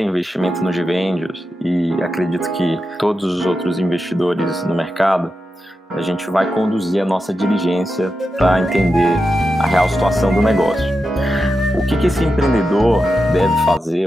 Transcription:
0.40 1.87 F3 medium
0.40 1.87 A#3 soft
0.40 1.88 C4 soft
0.40 1.88 C#4 soft
0.40 1.88 G#4 medium
1.90 2.40 F3 soft
1.90 2.40 A#3 soft
1.90 2.41 C4 soft
1.90 2.37 C#4 soft
1.90 2.39 G#4 soft
2.38 3.37 E3 medium
2.38 3.37 B3 medium
2.38 3.38 C#4 soft
2.38 3.38 D#4 soft
2.38 3.38 G#4 medium
3.39 4.38 C3 medium
3.39 4.38 G3 medium
3.39 4.38 A#3 medium
3.39 4.38 D4 soft
3.39 4.39 E4 soft
3.39 4.39 A4 medium
4.38 5.86 F#3 medium
4.38 5.87 B3 medium
4.38 5.86 C#4 medium
4.38 5.87 D#4 medium
4.38 5.87 A#4 medium
5.90 6.40 F#3 soft
5.90 6.40 B3 soft
5.90 6.40 C#4 soft
5.90 6.41 D#4 soft
5.90 6.40 A#4 medium
6.39 7.37 G3 medium
6.39 7.38 A#3 soft
6.39 7.39 C#4 medium
6.39 7.39 F4 medium
6.39 7.39 A4 medium
7.39 8.38 G3 medium
7.39 8.38 A#3 medium
7.39 8.38 C4 medium
7.39 8.38 E4 medium
7.39 8.39 A#4 medium
7.89 8.36 C5 medium
8.20 8.25 C5 medium
8.32 8.42 C#5 medium
8.40 8.53 A#1 medium
8.40 8.80 G#3 medium
8.40 8.80 C4 medium
8.40 8.81 C#4 medium
8.40 8.81 F4 medium
8.40 8.80 A#4 medium
8.40 8.70 C#5 medium
8.65 8.91 F5 medium
8.65 muted fingered electric bass stroke soft
8.78 9.02 A#1 medium
8.92 9.20 G#5 medium
9.03 9.58 G#3 medium
9.03 9.58 C4 medium
9.03 9.59 C#4 medium
9.03 9.59 F4 medium
9.03 9.59 A#4 medium
9.15 9.39 G#1 medium
9.15 9.68 G5 medium
9.40 9.76 D#2 medium
9.67 9.84 F5 medium
9.79 10.14 A#1 medium
9.84 9.94 F5 medium
9.91 10.07 G#3 medium
9.91 10.07 C4 soft
9.91 10.07 C#4 medium
9.91 10.07 F4 soft
9.91 10.08 A#4 medium
9.91 10.32 D#5 medium
10.15 10.40 A#1 medium
10.15 10.32 G#3 medium
10.15 10.32 C4 medium
10.15 10.32 C#4 medium
10.15 10.32 F4 medium
10.15 10.33 A#4 medium
10.30 10.44 F5 medium
10.40 10.53 C#2 medium
10.40 10.81 G#3 medium
10.40 10.81 B3 medium
10.40 10.81 C#4 medium
10.40 10.81 E4 medium
10.40 10.81 B4 medium
10.40 10.76 E5 medium
10.66 muted fingered electric bass stroke soft
10.74 11.08 C#5 medium
10.78 11.02 C#2 medium
11.03 11.41 G#3 medium
11.03 11.41 C#4 medium
11.03 11.41 D#4 medium
11.03 11.41 E4 medium
11.03 11.41 B4 medium
11.03 muted fingered electric bass stroke soft
11.16 11.39 C#2 medium
11.16 12.12 D5 medium
11.41 11.77 C2 medium
11.79 12.14 C2 medium
11.90 12.07 G3 medium
11.90 12.07 A#3 medium
11.90 12.07 D4 medium
11.90 12.07 E4 medium
11.90 12.07 A4 medium
12.15 12.41 C2 medium
12.15 12.32 G3 medium
12.15 12.33 A#3 medium
12.15 12.33 D4 medium
12.15 12.33 E4 medium
12.15 12.33 A4 medium
12.41 12.54 B1 medium
12.41 12.81 F#3 medium
12.41 12.81 B3 medium
12.41 12.81 C#4 medium
12.41 12.81 D#4 medium
12.41 12.82 A#4 medium
12.67 muted fingered electric bass stroke soft
12.80 13.03 B1 medium
12.90 13.41 D#5 medium
13.04 13.59 F#3 medium
13.04 13.59 B3 medium
13.04 13.59 C#4 medium
13.04 13.60 D#4 medium
13.04 13.60 A#4 medium
13.17 13.40 A#1 medium
13.40 13.77 D#2 medium
13.40 13.77 A#5 medium

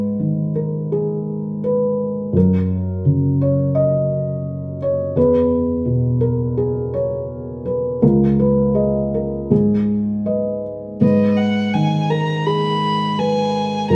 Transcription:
0.00 2.31 G#2 soft
0.00 0.51 B4 soft
0.19 2.35 D#3 soft
0.55 0.88 A#4 soft
0.92 1.59 G#4 soft
1.64 2.31 B4 soft
2.33 5.12 F#2 soft
2.33 3.37 A#4 medium
3.05 5.16 C#3 soft
3.41 3.73 C#5 soft
3.75 4.77 D#5 medium
4.82 5.14 C#5 medium
5.16 7.98 E2 soft
5.16 6.17 B4 medium
5.85 8.02 B2 soft
6.21 6.55 A#4 medium
6.57 6.92 G#4 soft
6.94 7.62 C#5 medium
7.66 7.99 B4 soft
8.02 9.47 C#2 soft
8.02 8.36 A#4 medium
8.39 9.09 B4 medium
8.74 9.46 G#4 soft
8.74 9.46 D#5 soft
9.14 9.49 A#4 soft
9.50 10.98 G#2 soft
9.50 10.61 G#4 soft
10.26 10.97 B4 soft
10.26 10.97 D#5 soft
11.01 13.86 G#2 soft
11.01 12.06 B4 medium
11.01 11.38 D#5 soft
11.37 11.75 F#5 soft
11.74 13.91 D#3 soft
11.74 12.12 G#5 soft
12.10 12.44 A#4 soft
12.10 12.48 A#5 soft
12.46 13.15 G#4 soft
12.46 13.21 B5 soft
13.19 13.87 B4 soft
13.19 13.91 G#5 soft
13.90 13.95 F#2 soft
13.90 13.95 A#4 soft
13.90 13.95 A#5 soft

